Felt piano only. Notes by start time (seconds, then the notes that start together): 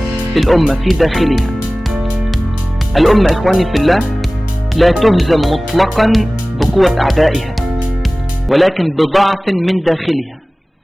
Already playing: A3 C4 F4 C5
1.14 A3 C4 F4 A4
1.86 A3 D4 F4 D5
3.04 A3 D4 F4 A4
3.29 E5 A5
3.53 C5 F5
3.76 G#2 C4 D#4 G#4 D#5
4.95 C4 D#4 G#4 D#5
5.42 A#2 D4 F4 A#4 F5
6.86 D4 F4 A#4 F5
7.58 C4 F4 A4 F5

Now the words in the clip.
في الأمة في داخلها. الأمة إخواني في الله لا تهزم مطلقا بقوة أعدائها ولكن بضعف من داخلها.